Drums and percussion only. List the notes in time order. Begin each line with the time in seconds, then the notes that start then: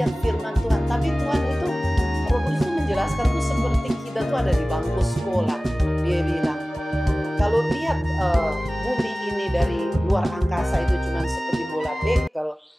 0.06 snare, high conga, shaker
0.23 kick, closed hi-hat, shaker
0.39 closed hi-hat
0.55 kick, snare, closed hi-hat, high conga, shaker
0.70 kick, closed hi-hat, shaker
0.87 closed hi-hat, shaker
1.01 closed hi-hat, muted conga, shaker
1.19 closed hi-hat, shaker
1.34 snare, high conga, shaker
1.51 snare, closed hi-hat, shaker
1.65 closed hi-hat, shaker
1.83 closed hi-hat, shaker
1.97 kick, closed hi-hat, muted conga, shaker
2.14 closed hi-hat, shaker
2.27 kick, closed hi-hat, muted conga
2.46 closed hi-hat, shaker
2.60 snare, high conga, shaker
2.78 closed hi-hat, shaker
2.94 closed hi-hat
3.10 closed hi-hat, high conga, shaker
3.25 kick, closed hi-hat, shaker
3.42 closed hi-hat, shaker
3.56 closed hi-hat, muted conga, shaker
3.74 kick, closed hi-hat, shaker
3.88 snare, high conga, shaker
4.05 snare, closed hi-hat, shaker
4.20 closed hi-hat, shaker
4.38 closed hi-hat, shaker
4.52 kick, closed hi-hat, muted conga, shaker
4.69 closed hi-hat, shaker
4.83 closed hi-hat, muted conga, shaker
5.01 kick, closed hi-hat, shaker
5.15 snare, high conga, shaker
5.33 shaker
5.47 snare, shaker
5.64 snare, high conga, shaker
5.80 kick, closed hi-hat
5.98 closed hi-hat
6.10 closed hi-hat, muted conga
6.28 closed hi-hat
6.43 snare, high conga
6.60 closed hi-hat
6.75 closed hi-hat
6.92 closed hi-hat
7.07 kick, closed hi-hat, muted conga
7.24 closed hi-hat
7.37 kick, closed hi-hat, muted conga, low conga
7.57 closed hi-hat
7.70 snare, high conga
7.87 closed hi-hat
8.02 open hi-hat, high conga
8.20 snare, closed hi-hat, high conga
8.34 kick, closed hi-hat
8.52 closed hi-hat
8.65 closed hi-hat, muted conga
8.83 closed hi-hat
8.98 snare, high conga
9.16 closed hi-hat
9.30 closed hi-hat
9.47 closed hi-hat
9.62 kick, closed hi-hat, muted conga
9.79 closed hi-hat
9.92 closed hi-hat, muted conga, low conga
10.10 kick, closed hi-hat
10.25 snare, high conga
10.40 kick, closed hi-hat
10.57 closed hi-hat, high conga
10.74 kick, closed hi-hat, high conga
10.88 kick, closed hi-hat
11.06 closed hi-hat
11.20 closed hi-hat, muted conga
11.37 closed hi-hat
11.53 snare, high conga
11.69 closed hi-hat
11.84 closed hi-hat
12.01 closed hi-hat
12.16 kick, closed hi-hat, muted conga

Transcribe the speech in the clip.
lihat firman Tuhan. Tapi Tuhan itu Roh Kudus tuh menjelaskan tuh seperti kita tuh ada di bangku sekolah. Dia bilang kalau lihat uh, bumi ini dari luar angkasa itu cuma seperti bola bekel,